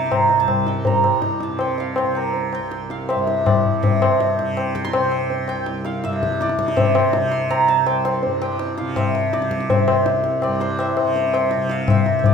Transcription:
Already playing: tanpura C2 G2 C3, santur C5 D5 E5 G5 A5
0.06 santur C6
0.11 santur A#5, tabla na, tabla ge
0.29 tabla te
0.35 tanpura C2
0.40 santur A5
0.48 tabla na, tabla ge
0.67 santur G5, tabla te
0.85 santur A#5, tabla tin, tabla ge
0.92 tanpura G2
1.04 tabla na
1.22 tabla te
1.40 santur A5, tabla te
1.47 tanpura C3
1.59 santur G5, tabla na
1.78 santur F5, tabla te
1.96 santur G5, tabla na
2.03 tanpura C3
2.15 santur A#4, tabla na
2.34 tabla tin
2.53 santur G5, tabla na
2.60 tanpura C2
2.71 tabla te
2.90 santur F5, tabla te
3.09 santur E5, tabla na
3.16 tanpura G2
3.27 tabla te
3.46 santur D5, tabla na, tabla ge
3.65 tabla ge
3.71 tanpura C3
3.83 tanpura G2, santur E5, tabla tin, tabla ge
4.02 tabla na
4.20 tabla te
4.39 tanpura C3, tabla te
4.57 tabla na
4.75 santur G5, tabla ke
4.85 santur C6, tabla te
4.93 tanpura C3, tabla na
5.12 tabla na
5.30 tabla tin
5.48 tanpura C2, santur G5, tabla na
5.66 tabla te
5.85 santur F5, tabla te
6.04 tanpura G2, santur E5, tabla te
6.13 tabla te
6.23 tabla ke
6.32 tabla te
6.41 santur D5, tabla te
6.49 tabla te
6.59 tanpura C3, tabla ke
6.68 tabla te
6.76 santur E5, tabla tin, tabla ge
6.95 tabla na
7.13 tanpura C3, tabla te
7.31 santur C6, tabla te
7.51 santur A#5, tabla na
7.68 tanpura C2, santur A5, tabla te
7.86 santur G5, tabla na
8.05 santur C6, tabla na
8.23 tanpura G2, tabla tin
8.42 santur G5, tabla na
8.59 tabla te
8.78 tanpura C3, santur F5, tabla te
8.96 santur E5, tabla na, tabla ge
9.15 tabla te
9.33 tanpura C3, santur D5, tabla te
9.42 tabla te
9.51 tabla ke
9.60 tabla te
9.70 santur E5, tabla tin, tabla ge
9.88 tanpura C2, tabla na
10.06 tabla te
10.24 tabla te
10.42 santur D5, tabla na
10.46 tanpura G2
10.60 santur C5, tabla te
10.79 santur E5, tabla na
10.97 tabla na
11.01 tanpura C3
11.16 tabla tin
11.34 santur G5, tabla na
11.51 tabla te
11.56 tanpura C3
11.69 santur F5, tabla te
11.88 santur E5, tabla na, tabla ge
12.06 tabla te
12.11 tanpura C2
12.19 santur E5
12.24 santur D5, tabla tin, tabla ge

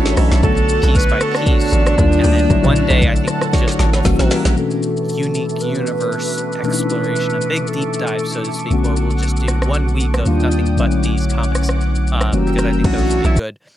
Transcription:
Already playing: log drum bass A1, tine electric piano E3 A3 C#4 D4 F#4 F#5 A5, tonewheel organ D4 E4 A4 C#5, analog synth pad A4 E5 A5 B5
0.05 snare, shaker
0.17 log drum bass B1, tonewheel organ D4 E4 A4 C#5, cross-stick, open hi-hat, shaker
0.31 log drum bass B1, snare, shaker
0.42 log drum bass B1, tine electric piano D3 A3 B3 F#4 C#5, tonewheel organ D4 F#4 A4 C#5, alto saxophone A4, analog synth pad F#5 C#6, kick, shaker
0.57 shaker
0.69 shaker
0.83 log drum bass B1, tonewheel organ D4 F#4 A4 C#5, shaker
0.95 alto saxophone B4, kick, shaker
1.09 shaker
1.20 tonewheel organ D4 F#4 A4 C#5, alto saxophone A4, cross-stick, shaker
1.35 alto saxophone D4, cross-stick, shaker
1.46 tonewheel organ D4 F#4 A4 C#5, kick, shaker
1.61 shaker
1.72 log drum bass A1, shaker
1.86 tonewheel organ D4 F#4 A4 C#5, cross-stick, shaker
1.98 log drum bass D#2, tine electric piano D#3 G3 A#3 D4 F4, analog synth pad D4 G5 D#6, kick, shaker
2.12 shaker
2.24 log drum bass D2, tonewheel organ D#4 G4 D5, open hi-hat, shaker
2.38 shaker
2.49 log drum bass B1, tine electric piano D3 F#3 A3 E4 C#5, tonewheel organ D4 F#4 C#5, analog synth pad A4 F#5 A5, kick, shaker
2.64 mid tom, shaker
2.76 shaker
2.90 log drum bass B1, shaker
3.02 kick, shaker
3.16 shaker
3.27 cross-stick, shaker
3.41 cross-stick, shaker
3.53 tonewheel organ D4 F#4 C#5, kick, snare, shaker
3.68 snare, shaker
3.79 log drum bass A1, tine electric piano A5, snare, shaker
3.93 tonewheel organ D4 F#4 C#5, snare, shaker
4.05 log drum bass F#1, tine electric piano E3 G3 A#3 C#4 F#4 F#5, analog synth pad A#4 F#5 E6, kick, snare, shaker
4.19 log drum bass A#1, snare, shaker
4.31 tonewheel organ E4 G4 A#4, snare, open hi-hat, shaker
4.45 log drum bass A#1, snare, shaker
4.56 tine electric piano B2 E3 A3 C#4 D4 F#4, analog synth pad B3 A4 E5 C#6 D6, alto saxophone A4, shaker
4.71 shaker
4.83 shaker
4.97 shaker
5.09 shaker
5.23 shaker
5.34 shaker
5.49 shaker
5.60 alto saxophone B4, shaker
5.75 shaker
5.87 shaker
6.00 shaker
6.12 shaker
6.26 shaker
6.38 shaker
6.52 shaker
6.63 tine electric piano B2 E3 A3 C#4 D4 D#4, alto saxophone B4, shaker
6.73 tine electric piano E4
6.77 shaker
6.90 shaker
7.04 shaker
7.16 shaker
7.30 shaker
7.41 shaker
7.56 shaker
7.67 alto saxophone A4, shaker
7.81 shaker
7.93 shaker
8.07 shaker
8.19 shaker
8.33 shaker
8.44 shaker
8.59 shaker
8.69 sub bass B1, tine electric piano D3 A3 B3 C#4 F#4, analog synth pad F#5, shaker
8.84 shaker
8.96 shaker
9.10 shaker
9.22 shaker
9.36 shaker
9.48 cross-stick, shaker
9.62 cross-stick, shaker
9.74 shaker
9.88 shaker
10.00 shaker
10.14 cross-stick, shaker
10.25 sub bass D#2, tine electric piano D#3 G3 A#3 D4 F4, analog synth pad D4 G5 D#6, shaker
10.40 shaker
10.51 shaker
10.66 shaker
10.76 sub bass B1, tine electric piano D3 F#3 A3 C#4 E4, analog synth pad C#4 F#5 D6, shaker
10.91 shaker
11.03 shaker
11.17 shaker
11.29 shaker
11.43 shaker
11.55 cross-stick, shaker
11.69 cross-stick, shaker
11.81 shaker
11.95 shaker
12.07 shaker
12.21 cross-stick, shaker
12.32 sub bass F#1, tine electric piano E3 G3 A#3 C#4 F#4, analog synth pad A#4 G5 E6, shaker
12.47 shaker
12.58 cross-stick, shaker
12.73 shaker
12.83 log drum bass B1, tine electric piano E3 A3 C#4 D4 F#4, tonewheel organ D4 E4 A4 C#5, alto saxophone F#4, analog synth pad A4 E5 A5 C#6, kick, crash, shaker
12.98 shaker
13.10 shaker
13.24 log drum bass B1, tonewheel organ D4 E4 A4 C#5, alto saxophone E4, shaker
13.36 kick, shaker

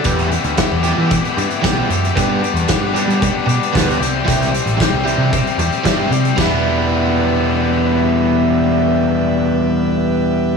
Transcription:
Already playing: transistor combo organ E5
0.04 picked electric bass E2, overdriven electric guitar E3 G3 B3 E4 G4, transistor combo organ D5 B5, kick, closed hi-hat
0.08 transistor combo organ G4
0.19 closed hi-hat
0.31 overdriven electric guitar B3 E4 G4, muted overdriven electric guitar stroke, closed hi-hat
0.44 picked electric bass D2, closed hi-hat
0.56 overdriven electric guitar E3 B3 E4 G4, muted overdriven electric guitar stroke, kick, snare, closed hi-hat
0.71 picked electric bass E2
0.83 overdriven electric guitar E3 G3 B3 E4 G4, closed hi-hat
0.98 picked electric bass E3
1.10 overdriven electric guitar E3 B3 E4 G4, muted overdriven electric guitar stroke, kick, closed hi-hat
1.25 closed hi-hat
1.36 picked electric bass G2, overdriven electric guitar B3 E4 G4, muted overdriven electric guitar stroke, closed hi-hat
1.50 closed hi-hat
1.62 picked electric bass B1, overdriven electric guitar E3 G3 B3 E4 G4, kick, snare, closed hi-hat
1.66 overdriven electric guitar G4
1.89 picked electric bass F#2, overdriven electric guitar B3 E4 G4, muted overdriven electric guitar stroke, closed hi-hat
2.04 closed hi-hat
2.15 picked electric bass G2, overdriven electric guitar G3 B3 D4 G4, transistor combo organ A5, kick, closed hi-hat
2.43 overdriven electric guitar D4 G4, muted overdriven electric guitar stroke, closed hi-hat
2.54 picked electric bass E2, closed hi-hat
2.68 overdriven electric guitar B3 D4 G4, muted overdriven electric guitar stroke, kick, snare, closed hi-hat
2.81 picked electric bass G2
2.94 overdriven electric guitar G3 B3 D4 G4, closed hi-hat
3.07 picked electric bass G3, closed hi-hat
3.20 overdriven electric guitar B3 D4, muted overdriven electric guitar stroke, kick, closed hi-hat
3.25 overdriven electric guitar G4
3.46 picked electric bass B2, overdriven electric guitar G4, muted overdriven electric guitar stroke, closed hi-hat
3.51 overdriven electric guitar D4
3.63 closed hi-hat
3.73 picked electric bass D2, overdriven electric guitar G3 B3 D4 G4, kick, closed hi-hat
3.77 snare
3.90 closed hi-hat
3.99 picked electric bass C2, overdriven electric guitar G3 C4 E4 G4, transistor combo organ E5 C6, muted overdriven electric guitar stroke, closed hi-hat
4.25 picked electric bass C2, overdriven electric guitar E3 G3 C4 E4 G4, kick
4.29 overdriven electric guitar E4 G4, closed hi-hat
4.42 closed hi-hat
4.51 overdriven electric guitar C4 E4 G4, muted overdriven electric guitar stroke, closed hi-hat
4.66 picked electric bass A1, closed hi-hat
4.77 overdriven electric guitar G3 C4 E4, muted overdriven electric guitar stroke, kick, closed hi-hat
4.82 overdriven electric guitar G4, snare
4.92 picked electric bass C2
5.04 overdriven electric guitar E3 G3 C4 E4 G4, closed hi-hat
5.18 picked electric bass C3
5.31 overdriven electric guitar G3 C4 E4, muted overdriven electric guitar stroke, kick, closed hi-hat
5.35 overdriven electric guitar G4
5.47 closed hi-hat
5.58 picked electric bass E2, overdriven electric guitar C4 E4 G4, muted overdriven electric guitar stroke, closed hi-hat
5.72 closed hi-hat
5.84 picked electric bass G2, overdriven electric guitar E3 G3 C4 E4 G4, kick, snare, closed hi-hat
5.88 overdriven electric guitar G4
6.10 picked electric bass C3, overdriven electric guitar C4 E4 G4, muted overdriven electric guitar stroke, closed hi-hat
6.25 closed hi-hat
6.36 picked electric bass E1, overdriven electric guitar E3 G3 B3, kick, snare, crash
6.40 transistor combo organ D4 B4 E5 G5, overdriven electric guitar E4

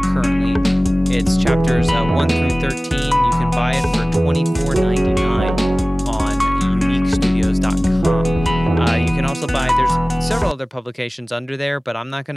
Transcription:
Already playing: 808-style bass F#1, grand piano F#3 F#4 G#4 C#5, clean electric guitar C#4 C#6
0.03 clean electric guitar F#3, closed hi-hat
0.24 clean electric guitar C#4, closed hi-hat
0.55 808-style bass F#1, cross-stick
0.65 clean electric guitar F#3, snare, closed hi-hat
0.85 808-style bass F#1, closed hi-hat
1.06 closed hi-hat
1.13 closed hi-hat
1.20 closed hi-hat
1.26 808-style bass E1, clean electric guitar F#3, closed hi-hat
1.45 808-style bass E1, grand piano E3 E4 G#4 B4, clean electric guitar E3, closed hi-hat
1.67 clean electric guitar B3, closed hi-hat
1.78 808-style bass E1
1.88 808-style bass E1, clean electric guitar B5, closed hi-hat
2.09 brass ensemble B1 G#2 E3, 808-style bass E2
2.20 cross-stick
2.29 clean electric guitar B3, snare, closed hi-hat
2.50 808-style bass E1, closed hi-hat
2.70 closed hi-hat
2.77 closed hi-hat
2.84 closed hi-hat
2.91 808-style bass E1, clean electric guitar B3, closed hi-hat
2.98 closed hi-hat
3.02 closed hi-hat
3.05 closed hi-hat
3.11 clean electric guitar B5, closed hi-hat
3.32 clean electric guitar E3, closed hi-hat
3.52 clean electric guitar B3, closed hi-hat
3.73 open hi-hat
3.84 808-style bass E1, cross-stick
3.93 clean electric guitar E3, snare, closed hi-hat
4.05 808-style bass D1
4.13 808-style bass E2, grand piano E3 E4 G#4 B4, closed hi-hat
4.35 closed hi-hat
4.46 closed hi-hat
4.55 808-style bass E1, clean electric guitar E3, closed hi-hat, open hi-hat
4.61 closed hi-hat
4.66 closed hi-hat
4.71 grand piano F#3, closed hi-hat
4.75 808-style bass F#1, clean electric guitar F#3, grand piano F#4 G#4 C#5, closed hi-hat
4.96 clean electric guitar C#4, closed hi-hat
5.07 808-style bass F#1
5.17 808-style bass F#1, clean electric guitar C#6, closed hi-hat
5.38 808-style bass F#1, brass ensemble C#2 G#2 F#3
5.48 cross-stick
5.58 clean electric guitar C#4, snare, closed hi-hat
5.79 808-style bass F#1, closed hi-hat
5.99 closed hi-hat
6.06 closed hi-hat
6.13 closed hi-hat
6.20 808-style bass F#1, clean electric guitar C#4, closed hi-hat
6.27 closed hi-hat
6.31 closed hi-hat
6.33 closed hi-hat
6.40 clean electric guitar C#6, closed hi-hat
6.61 clean electric guitar F#3, closed hi-hat
6.81 clean electric guitar C#4, closed hi-hat
7.13 808-style bass F#1, cross-stick
7.22 clean electric guitar F#3, snare, closed hi-hat
7.43 808-style bass F#1, closed hi-hat
7.63 closed hi-hat
7.70 closed hi-hat
7.77 closed hi-hat
7.84 808-style bass E1, clean electric guitar F#3, closed hi-hat
8.03 808-style bass E1, grand piano E3 E4 G#4 B4, clean electric guitar E3, closed hi-hat
8.25 clean electric guitar B3, closed hi-hat
8.36 808-style bass E1
8.46 808-style bass E1, clean electric guitar B5, closed hi-hat
8.66 brass ensemble B1 G#2 E3, 808-style bass E2
8.77 cross-stick
8.87 clean electric guitar B3, snare, closed hi-hat
9.07 808-style bass E1, closed hi-hat
9.28 closed hi-hat
9.35 closed hi-hat
9.42 closed hi-hat
9.48 808-style bass E1, clean electric guitar B3, closed hi-hat
9.55 closed hi-hat
9.59 closed hi-hat
9.62 closed hi-hat
9.69 clean electric guitar B5, closed hi-hat
9.90 clean electric guitar E3, closed hi-hat
10.10 clean electric guitar B3, closed hi-hat
10.31 open hi-hat
10.42 808-style bass E1, cross-stick

